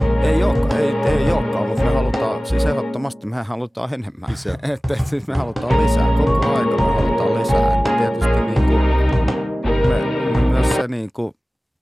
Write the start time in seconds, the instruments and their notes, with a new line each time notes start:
0.00 sub bass A#1, string section A#2 G#3 C#4 A#4
0.34 cajon slap
0.55 sub bass G#1, cajon bass
0.69 string section A#2 G#3 C#4 A#4, cajon slap
0.93 cajon slap
1.07 sub bass F1, cajon bass
1.27 cajon bass
1.41 cajon slap
1.77 sub bass G#1, string section A#2 G#3 C#4 A#4, cajon bass
1.98 cajon slap
2.12 string section A#2 G#3 C#4 A#4, cajon slap
2.49 sub bass A#1, string section A#2 G#3 C#4 A#4, cajon slap
2.71 cajon slap
4.28 cajon bass
4.48 cajon bass
4.84 cajon bass
4.99 cajon bass
5.35 cajon bass
5.56 cajon slap
5.70 sub bass A#1, string section A#2 G#3 C#4 A#4, analog synth pad C#3 F3 G#3 A#3 F4, vibraphone A#5, cajon bass
6.06 cajon slap
6.26 sub bass G#1, vibraphone C#6, cajon bass
6.41 string section A#2 G#3 C#4 A#4, cajon slap
6.64 cajon slap
6.78 sub bass F1, vibraphone A#5, cajon bass
6.98 cajon bass
7.13 cajon slap
7.48 sub bass G#1, string section A#2 G#3 C#4 A#4, vibraphone G#5, cajon bass
7.69 cajon slap
7.84 string section A#2 G#3 C#4 A#4, horn section G#3 C#4 F4 G#4, cajon slap
8.20 sub bass A#1, string section A#2 G#3 C#4 A#4, horn section G#3 C#4 F4 G#4, cajon slap
8.42 cajon slap
8.54 sub bass C2, analog synth pad C3 D#3 G3 D#4, string section C3 G3 D#4 A#4, cajon bass
8.92 cajon slap
9.12 sub bass A#1, cajon bass
9.28 cajon slap
9.50 cajon slap
9.63 sub bass G1, string section C3 G3 D#4 A#4, cajon slap
9.84 cajon bass
9.98 cajon slap
10.35 sub bass A#1, cajon bass
10.55 string section C3 G3 D#4 A#4, cajon slap
10.70 horn section G3 C4 D#4 G4, cajon slap